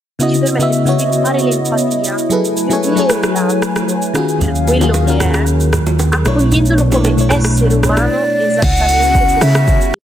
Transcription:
0.19 fm electric piano C#3 B3 E4 F#4 D#5, analog synth pad C#3 B3 E4 F#4 D#5, shaker
0.34 shaker
0.46 shaker
0.59 fm electric piano C#3 B3 E4 F#4 E5, shaker
0.73 shaker
0.85 fm electric piano C#3 B3 E4 F#4 C#5, shaker
0.99 shaker
1.13 shaker
1.25 shaker
1.39 shaker
1.52 shaker
1.65 shaker
1.78 shaker
1.91 shaker
2.04 shaker
2.18 shaker
2.29 fm electric piano F#3 E4 G#4 A4 B4, analog synth pad F#3 A3 B4 G#5, shaker
2.45 shaker
2.57 shaker
2.69 fm electric piano F#3 E4 G#4 A4 C#5, shaker
2.83 shaker
2.96 fm electric piano F#3 E4 G#4 A4 C#5, shaker
3.10 cross-stick, shaker
3.23 cross-stick, shaker
3.36 shaker
3.50 shaker
3.62 cross-stick, shaker
3.76 cross-stick, shaker
3.89 shaker
4.02 shaker
4.14 fm electric piano D#3 C#4 F4 F#4 G#4, analog synth pad D#3 F#3 C#4 F5, cross-stick, shaker
4.29 shaker
4.41 fingered electric bass D#2, low conga, shaker
4.55 shaker
4.67 high bongo, low bongo, shaker
4.80 fm electric piano D#3 C#4 F4 F#4 G#4, low bongo, shaker
4.94 high bongo, shaker
5.06 fm electric piano D#3 C#4 F4 F#4 A#4, shaker
5.20 cross-stick, low bongo, low conga, shaker
5.34 cross-stick, shaker
5.47 shaker
5.60 shaker
5.73 cross-stick, low conga, shaker
5.87 low bongo, shaker
5.99 high bongo, shaker
6.13 cross-stick, shaker
6.24 fingered electric bass B1, fm electric piano B2 A3 D4 E4 C#5, analog synth pad A3 B3 D4, cross-stick, high bongo, shaker
6.39 shaker
6.52 low conga, shaker
6.66 shaker
6.78 high bongo, low bongo, shaker
6.91 fm electric piano B2 A3 D4 E4 C#5, low bongo, shaker
7.04 high bongo, shaker
7.17 fm electric piano B2 A3 D4 E4 C#5, shaker
7.31 cross-stick, low bongo, low conga, shaker
7.44 cross-stick, shaker
7.57 shaker
7.71 shaker
7.83 flute D5, cross-stick, low conga, shaker
7.97 cross-stick, low bongo, shaker
8.62 log drum bass C#2, analog synth pad C#3 B3 C#4 E4 F#4, flute F#5, kick, crash, shaker
8.76 shaker
8.89 open hi-hat, shaker
9.02 shaker
9.15 kick, shaker
9.29 shaker
9.41 log drum bass C#3, flute E5, cross-stick, open hi-hat, shaker
9.55 cross-stick, shaker
9.68 kick, shaker
9.81 shaker

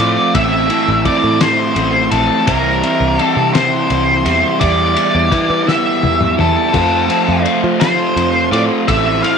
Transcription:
Already playing: overdriven electric guitar F3, lead electric guitar D5
0.00 picked electric bass A2, overdriven electric guitar A3 C4 F4
0.35 picked electric bass A1, overdriven electric guitar A2 E3 A3 C4 E4, lead electric guitar E5, kick, ride
0.70 overdriven electric guitar A3 C4 E4, ride
0.88 picked electric bass A1
1.05 overdriven electric guitar E3 A3 C4 E4, lead electric guitar D5, kick, ride
1.24 picked electric bass A2
1.40 overdriven electric guitar A2 E3 A3 C4 E4, lead electric guitar C5, snare, ride
1.76 picked electric bass A1, ride
2.11 picked electric bass A#1, overdriven electric guitar A3 C4 E4, lead electric guitar A4, ride
2.47 picked electric bass C2, overdriven electric guitar C3 E3 G3 C4 E4, lead electric guitar A#4, kick, ride
2.83 overdriven electric guitar G3 C4 E4, ride
3.00 picked electric bass C2
3.19 overdriven electric guitar E3 G3 C4 E4, lead electric guitar A4, ride
3.37 picked electric bass C3
3.54 overdriven electric guitar C3 E3 G3 C4 E4, lead electric guitar C5, snare, ride
3.90 picked electric bass C2, ride
4.24 picked electric bass E2, overdriven electric guitar G3 C4 E4, ride
4.60 picked electric bass E2, overdriven electric guitar E3 G3 B3 E4, lead electric guitar D5, kick, ride
4.95 overdriven electric guitar G3 B3 E4, ride
5.15 picked electric bass E2
5.31 overdriven electric guitar E3 G3 B3 E4, kick, ride
5.50 picked electric bass E3
5.66 overdriven electric guitar E3 G3 B3 E4, lead electric guitar E5, snare
6.03 picked electric bass E2, high tom
6.21 mid tom
6.37 picked electric bass E2, overdriven electric guitar G3 B3 E4, lead electric guitar A4, mid tom
6.73 picked electric bass F2, overdriven electric guitar F3 A3 C4 F4, tonewheel organ A4 C5 F5 C6, kick, crash
7.08 overdriven electric guitar A3 C4 F4, ride
7.28 picked electric bass F2
7.44 overdriven electric guitar F3 A3 C4 F4, ride
7.64 picked electric bass F3
7.79 overdriven electric guitar F3 A3 C4 F4, lead electric guitar C5, snare, ride
8.16 picked electric bass F2, ride
8.51 picked electric bass A2, overdriven electric guitar A3 C4 F4, lead electric guitar D5, ride
8.87 picked electric bass A1, overdriven electric guitar A2 E3 A3 C4 E4, lead electric guitar E5, kick, ride
9.23 overdriven electric guitar A3 C4 E4, lead electric guitar F5, ride

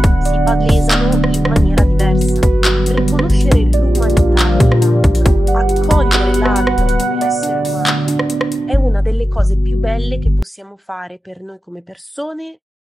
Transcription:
Already playing: analog synth pad D3 B3 F#5
0.04 808-style bass D1, analog synth pad F#3 A3, synth keys B3, kick, closed hi-hat
0.25 synth keys D5, closed hi-hat
0.47 synth keys D4, closed hi-hat
0.69 808-style bass D1, kick, open hi-hat
0.91 clap, closed hi-hat
1.12 synth keys D4, closed hi-hat
1.24 cross-stick
1.34 synth keys B3, closed hi-hat
1.45 cross-stick
1.56 808-style bass D1, kick, closed hi-hat
1.77 808-style bass G1, analog synth pad G3, synth keys B4, kick, closed hi-hat
1.99 synth keys F#4, closed hi-hat
2.21 closed hi-hat
2.28 closed hi-hat
2.36 closed hi-hat
2.43 808-style bass G1, synth keys B4, kick, closed hi-hat
2.65 synth keys F#4, clap, closed hi-hat
2.86 synth keys B3, closed hi-hat
2.97 cross-stick
3.08 closed hi-hat
3.19 cross-stick
3.30 808-style bass G1, closed hi-hat
3.41 closed hi-hat
3.51 808-style bass A#1, analog synth pad F3 A#3 F4, synth keys D4, kick, closed hi-hat
3.73 synth keys D5, closed hi-hat
3.95 synth keys G4, closed hi-hat
4.02 closed hi-hat
4.10 closed hi-hat
4.17 808-style bass A#1, kick, closed hi-hat
4.39 clap, closed hi-hat
4.60 808-style bass A#2, synth keys G4, kick, closed hi-hat
4.72 cross-stick
4.82 synth keys D4, closed hi-hat
5.04 808-style bass A#1, kick, closed hi-hat
5.15 closed hi-hat
5.26 808-style bass G1, analog synth pad B3 F#5, synth keys G4, kick, closed hi-hat
5.47 synth keys F#5, closed hi-hat
5.69 closed hi-hat
5.76 closed hi-hat
5.84 closed hi-hat
5.90 808-style bass G1, synth keys B5, kick, closed hi-hat
6.12 synth keys F#4, clap, closed hi-hat
6.34 synth keys B3, closed hi-hat
6.45 cross-stick
6.56 closed hi-hat
6.67 cross-stick
6.78 808-style bass D1, closed hi-hat
6.89 closed hi-hat
6.99 analog synth pad D3 A3, synth keys B3, closed hi-hat
7.21 synth keys D5, closed hi-hat
7.42 synth keys D4, closed hi-hat
7.65 open hi-hat
7.87 clap, closed hi-hat
8.08 synth keys D4, closed hi-hat
8.19 cross-stick
8.30 synth keys B3, closed hi-hat
8.41 cross-stick
8.52 closed hi-hat
8.73 808-style bass G1, analog synth pad D3 F#3 G3 B3 F#4
9.39 808-style bass G1
10.25 808-style bass G1

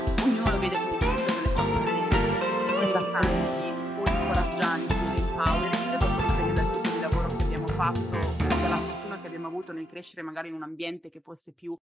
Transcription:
Already playing: grand piano F3 C4 E4 G4, analog synth pad F3 C4 E4 G4
0.07 kick, closed hi-hat
0.18 snare, clap, closed hi-hat, tambourine
0.45 slap bass C2, analog polysynth C4 E4 F4 G4, clean electric guitar G4, kick, closed hi-hat, tambourine
0.63 closed hi-hat
0.73 clean electric guitar A4, closed hi-hat
0.91 muted slap bass stroke
1.01 slap bass D2, clean electric guitar C5, kick, closed hi-hat, tambourine
1.18 snare, closed hi-hat
1.28 snare, clap, closed hi-hat, tambourine
1.46 kick
1.56 slap bass G1, grand piano G3 A#3 F4 A4, analog polysynth A#3 F4 G4 A4, analog synth pad A#3 A4, clean electric guitar A#4, open hi-hat, tambourine
1.74 slap bass G#1, closed hi-hat
1.87 clean electric guitar A4
2.11 slap bass G1, grand piano G3 A#3 F4 A4, analog polysynth A#3 F4 G4 A4, clean electric guitar A#4, kick, snare, crash
2.41 clean electric guitar C5
2.69 clean electric guitar D5
2.96 analog synth pad C4 E4 G4
3.22 slap bass D2, grand piano F3 C4 E4 G4, analog polysynth C4 E4 F4 G4, kick, snare, crash
4.06 slap bass D2, grand piano F3 C4 G4 E5, analog synth pad F3 C4 G4 E5, analog polysynth C4 E4 F4 G4, clean electric guitar F4, kick, closed hi-hat, tambourine
4.34 kick, closed hi-hat, tambourine
4.44 clean electric guitar E4
4.51 closed hi-hat
4.62 snare, clap, closed hi-hat, tambourine
4.89 slap bass C2, analog polysynth C4 E4 F4 G4, clean electric guitar A4, kick, closed hi-hat, tambourine
5.07 closed hi-hat
5.17 kick, closed hi-hat
5.35 muted slap bass stroke
5.45 slap bass D2, clean electric guitar F4, kick, closed hi-hat, tambourine
5.63 closed hi-hat
5.73 snare, clap, closed hi-hat, tambourine
6.00 slap bass G1, grand piano G3 A#3 F4 A4, analog polysynth A#3 F4 G4 A4, analog synth pad A#3 A4, clean electric guitar G4, kick, open hi-hat, tambourine
6.19 slap bass G#1, clean electric guitar A4, closed hi-hat
6.29 slap bass G1, analog polysynth A#3 F4 G4 A4, kick, closed hi-hat
6.57 analog polysynth A#3 F4 G4 A4, kick, closed hi-hat
6.74 closed hi-hat
6.84 snare, clap, closed hi-hat
7.12 slap bass F1, kick, closed hi-hat
7.29 analog polysynth A#3 F4 G4 A4, closed hi-hat
7.40 kick, closed hi-hat, high tom
7.57 muted slap bass stroke, high tom
7.67 slap bass G1, closed hi-hat
7.84 analog polysynth A#3 F4 G4 A4, closed hi-hat, mid tom
7.95 closed hi-hat, mid tom
8.12 slap bass G2, analog polysynth A#3 F4 G4 A4
8.23 floor tom, open hi-hat
8.40 slap bass D#2, analog polysynth A#3 F4 G4 A4, closed hi-hat, floor tom
8.50 slap bass D2, analog synth pad F3 C4 E4 G4, grand piano F3 C4 E4 G4, analog polysynth C4 E4 F4 G4, clean electric guitar F4, snare, floor tom, crash

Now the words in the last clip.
Ognuno lo vede con il filtro delle proprie credenze, che siano limitanti o incoraggianti ed empowering, dopo dipende dal tipo di lavoro che abbiamo fatto o dalla fortuna che abbiamo avuto nel crescere magari in un ambiente che fosse più